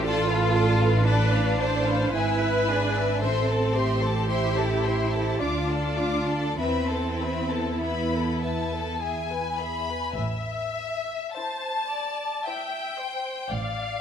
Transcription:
Already playing: A1
0.02 F4 A4 D5 A5
0.27 A4 B4 F5
0.53 A4 D5 A5
0.81 A4 B4 F5
1.06 D4 A4 B4 D5 A5
1.32 A4 B4 F5
1.58 A4 C5 D5 A5
1.85 A4 B4 F5
2.13 G#1 E4 G#4 B4 E5 G#5
2.40 B4 E5 G#5
2.67 D4 G#4 E5 G#5
2.95 B4 E5 G#5
3.21 A1 C4 A4 C5 E5 C6
3.48 A4 C5 A5
3.74 G4 C5 E5 C6
4.02 A4 C5 A5
4.29 E4 C5 E5 C6
4.56 A4 C5 A5
4.84 C5 E5 C6
5.13 A4 C5 A5
5.40 D2 D4 F4 F5 D6
5.69 A4 D5 A5
5.97 F4 F5 D6
6.27 A4 D5 A5
6.57 E2 C4 E4 B4 E5 B5
6.89 A4 B4 A5
7.20 B4 E5 B5
7.50 A4 B4 A5
7.80 B3 B4 E5 B5
8.11 A4 B4
8.41 B4 E5 A5
8.71 A4 B4
9.00 G#4 E5 G#5
9.29 B4 G#5
9.59 G#4 E5 B5
9.88 B4 G#5
10.15 A1 A2 E5
11.34 E4 C5 A5
11.91 D5
12.46 E4 C5 E5 G5
12.98 C5
13.51 A1 A2 D5 F5

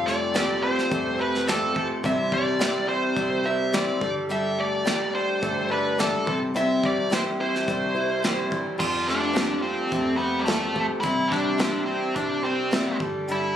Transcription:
Already playing: F1 F3 G3 C4 G4 A4
0.06 A3 D5, snare
0.34 F3 G3 C4 G4 A4, snare, closed hi-hat
0.63 C4 C5
0.79 snare
0.89 F1 G3 A3 C4 G4 A4, kick, closed hi-hat
1.18 C4 G4 A4 B4
1.35 snare
1.47 F3 G3 A3 C4 G4 A4, snare, closed hi-hat
1.74 F3 C4 G4 A4, kick
2.03 C2 C3 E3 G3 C4 E4 C5 E5, kick, closed hi-hat
2.32 G3 D5, kick
2.59 C3 E3 G3 C4 E4 G4 C5, snare, closed hi-hat
2.88 C4 C5
3.16 C2 G3 C4 E4 C5, kick, closed hi-hat
3.44 G3 C4 E4 C5 E5
3.73 C3 E3 G3 C4 E4 C5 D5, snare, closed hi-hat
4.01 G1 G3 D4 G4 A4, kick
4.29 G3 D4 G4 A4 E5, closed hi-hat
4.58 A3 D5
4.85 G3 D4 G4 A4, snare, closed hi-hat
5.14 D4 C5
5.41 G1 G3 A3 D4 G4 A4, kick, closed hi-hat
5.69 D4 G4 A4 B4
5.98 G3 A3 D4 G4 A4, snare, closed hi-hat
6.26 C2 C3 G3 C4 E4 C5, kick
6.54 C3 E3 G3 C4 E4 C5 E5, closed hi-hat
6.84 G3 D5, kick
7.10 C3 E3 G3 C4 E4 G4 C5, snare, closed hi-hat
7.41 E4 C5
7.56 snare
7.67 C2 G3 C4 E4 C5, kick, closed hi-hat
7.95 G3 C4 E4 C5
8.23 C3 E3 G3 C4 E4 C5, snare, closed hi-hat
8.51 E3 G3 C4 E4 C5, kick
8.78 F2 F3 G3 C4 F4 G4 A4, kick, crash
9.08 A3 D4, snare
9.33 F3 G3 C4 G4 A4, snare, closed hi-hat
9.62 C4
9.89 F2 G3 A3 C4 G4 A4, kick, closed hi-hat
10.17 B3 C4 G4 A4
10.39 G3
10.45 F3 G3 A3 C4 G4 A4, snare, closed hi-hat
10.74 F3 C4 G4 A4, kick
11.01 C2 C3 E3 G3 C4 E4 C5, kick, closed hi-hat
11.28 G3 D4, kick
11.32 snare
11.58 C3 E3 G3 C4 E4 G4 C5, snare, closed hi-hat
11.86 C4
12.14 C2 G3 C4 D4 E4 C5, kick, closed hi-hat
12.42 G3 C4 E4 C5
12.71 C3 E3 G3 C4 E4 C5, snare, closed hi-hat
12.99 G1 G3 D4 G4 A4, kick
13.28 G3 D4 E4 G4 A4, closed hi-hat

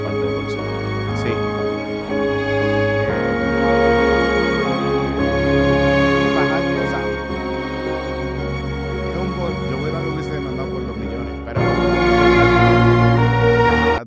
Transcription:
Already playing: G#1 G#2 D#3 G#3 C#4 D#4 G#4 C#5 C#6
0.06 G#3 D#4 C#5
0.55 F#3 G#3 A#3 D#4 F#4 C#5
1.04 D#2 G#3 C#4
1.08 G#4
1.58 G#3 D#4 C#5
2.08 G#3 C#4 D#4 G#4 C#5
2.60 G#3 D#4 C#5
3.09 C#2 C#3 F3 A#3 C#4 G#4 A#4 C#6
3.61 G#3 F4 G#4
4.11 G#3 F4 G#4
4.62 G#3 F4 G#4
4.67 C4
5.16 G#2 F3 C#4 F4 G#4 C#5 C#6
5.70 G#3 F4 G#4
6.24 G#3 F4 G#4
6.76 G#3 C4 D#4 F4 G#4 C5
7.29 C#2 C#3 F#3 C4 D#4 F#4 C5 C#6
7.85 F#3 F#4 A#4
8.36 F#3 A#3 C#4 F#4 A#4 C#6
8.93 F#3 F#4 A#4
9.45 F#2
9.98 F#3 F#4 A#4
10.51 F#3 F#4 A#4
11.05 F#3 F#4 A#4
11.55 A#1 A#2 A#3 C#4 F4 F5 C#6, tam-tam
11.84 C#4
12.08 A#3
12.35 C#4
12.62 A#3 C6
12.90 C#4
13.15 A#3 F#4 A#4 A#5
13.43 C#4
13.69 D#2 C#4 D#4
13.95 F4

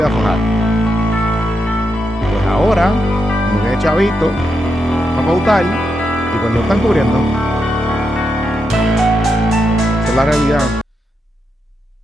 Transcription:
Already playing: A4
0.05 A1 A2 E5 B5 C#6
0.32 E3
0.60 A3
0.86 C#4
1.13 A4
1.39 E4
1.67 A4
1.94 E4
2.19 G1 G2 G4 F#5 D6
2.49 D3
2.76 G3
3.03 B3
3.30 G4
3.57 D4
3.83 G4
4.11 D4
4.37 E1 E2 E5
4.64 B2
4.92 E3
5.19 G3
5.45 E4
5.72 B3
5.99 E4
6.27 B3
6.53 D1 D2 A4 F#5 C#6
6.82 A2
7.08 D3
7.34 A3
7.62 F#4
7.89 C#4
8.16 F#4
8.43 C#4
8.70 A1 A2 A3 A4 B4 C#5 E5, crash
8.97 C#4 F#5, closed hi-hat
9.24 A3 G5, closed hi-hat
9.51 C#4 A5, closed hi-hat
9.78 E4 E5, closed hi-hat
10.05 A4, closed hi-hat
10.32 E4, closed hi-hat
10.58 C#4 C#5, closed hi-hat

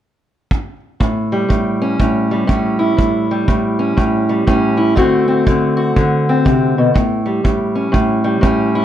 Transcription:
0.51 kick
1.00 A2, kick
1.32 G3
1.49 A2, kick
1.82 C#4
2.00 A2, kick
2.31 G3
2.47 A2 C#4, kick
2.79 E4
2.97 A2, kick
3.31 G3
3.48 A2, kick
3.79 C#4
3.97 A2, kick
4.29 G3
4.47 A2 C#4, kick
4.77 E4
4.95 D3 A3 C4 F#4, kick
5.28 C4
5.47 D3, kick
5.77 F#4
5.96 D3, kick
6.29 C4
6.45 C3, kick
6.78 B2
6.94 A2, kick
7.26 G3
7.44 A2, kick
7.75 C#4
7.92 A2, kick
8.24 G3
8.41 A2 C#4, kick
8.75 E4

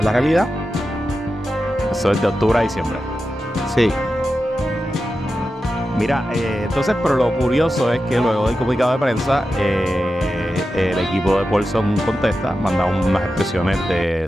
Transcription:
Already playing: F4 G5
0.02 G1 G2 D3 G3 A#3 D4 F4 G4 D5 A#5, kick, closed hi-hat
0.38 closed hi-hat
0.56 G3 A#3 D4 G4
0.73 D1 G2 D3 G3 A#3 D4 G4, snare, closed hi-hat
0.79 D4
1.08 G3 A#3 D4 G4, kick, closed hi-hat
1.27 G1, muted clean electric guitar stroke
1.44 C4, closed hi-hat
1.61 G3 A#3 D4 G4
1.77 D1 G3 A#3 D4 G4, kick, closed hi-hat
1.95 G3 A#3 D4 G4
2.13 G2 D3 G3 A#3 D4 G4, snare, closed hi-hat
2.31 G1
2.48 C1 C2 G2 C3 G3 A3 D#4 C5 C6, kick, closed hi-hat
2.67 muted clean electric guitar stroke
2.83 C2 G2 C3 G3 D#4, closed hi-hat
3.19 closed hi-hat
3.36 C3 G3 D#4, snare
3.53 C1 C2 G2 C3 G3 D#4, snare, closed hi-hat
3.57 A#3
3.88 G2 C3 G3 C4 D#4, kick, closed hi-hat
4.07 D#1, muted clean electric guitar stroke
4.24 closed hi-hat
4.41 C3 G3 D#4
4.58 A1 G2 C3 G3 D#4, kick, closed hi-hat
4.77 C3 G3 D#4
4.93 C2 G2 C3 G3 A#3, snare, closed hi-hat
4.98 D#4
5.13 F1
5.28 G2 C3 A3, closed hi-hat
5.32 G3 D#4
5.48 muted clean electric guitar stroke
5.62 A#1 A#2 F3 A#3 F4 D5, kick, closed hi-hat
5.67 A#3 D4 F4 A#4 A#5
6.00 closed hi-hat
6.19 A#3 D4 F4 A#4
6.34 F1 A#2 F3 A#3 D4 F4, snare, closed hi-hat
6.38 A#4
6.70 A#3 C4 D4 F4 A#4, kick, closed hi-hat
6.88 A#1, muted clean electric guitar stroke
7.06 closed hi-hat
7.21 A#3 D4 F4 A#4
7.38 F1 A#3 D4 F4 A#4, kick, closed hi-hat
7.56 A#3 D4 F4 A#4
7.74 A#2 F3 A#3 D4 F4 A#4, snare, closed hi-hat
7.93 A#1
8.08 A#3 D4 F4 A#4, closed hi-hat
8.13 A3
8.28 muted clean electric guitar stroke
8.44 C1 C2 G2 C3 G3 D#4 C5 G5, kick, closed hi-hat
8.48 D#4
8.82 closed hi-hat
8.97 C3 G3 D#4
9.14 C1 C2 G2 C3 G3 D#4, snare, closed hi-hat
9.19 A#3
9.50 G2 C3 G3 D#4, kick, closed hi-hat
9.54 C4
9.68 D#1, muted clean electric guitar stroke
9.86 closed hi-hat
10.03 C3 G3 D#4
10.20 A1 G2 C3 G3 D#4, kick, closed hi-hat
10.38 C3 G3 D#4
10.56 C2 G2 C3 G3 D#4, snare, closed hi-hat
10.74 F1
10.92 G2 C3 G3 D#4 F4, closed hi-hat
11.10 muted clean electric guitar stroke
11.26 G1 G2 D3 G3 A#3 D4 F4 G4 D5 A#5, kick, closed hi-hat
11.62 D#4, closed hi-hat
11.79 G3 A#3 D4 G4
11.95 D1 G2 D3 G3 A#3 D4 G4, snare, closed hi-hat
12.32 G3 A#3 D4 G4, kick, closed hi-hat
12.49 G1, muted clean electric guitar stroke
12.67 C4, closed hi-hat
12.83 G3 A#3 D4 G4
13.00 D1 G3 A#3 D4 G4, kick, closed hi-hat
13.05 A#3
13.18 G3 A#3 D4 G4
13.35 G2 D3 G3 A#3 D4 G4, snare, closed hi-hat
13.40 G4
13.55 D1
13.70 C1 C2 G2 C3 G3 D#4 C5 G5 C6, kick, closed hi-hat
13.74 F4
13.89 muted clean electric guitar stroke

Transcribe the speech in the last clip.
es la realidad. Eso es de octubre a diciembre. Sí. Mira, eh, entonces, pero lo curioso es que luego del comunicado de prensa, eh, el equipo de Paulson contesta, manda unas expresiones de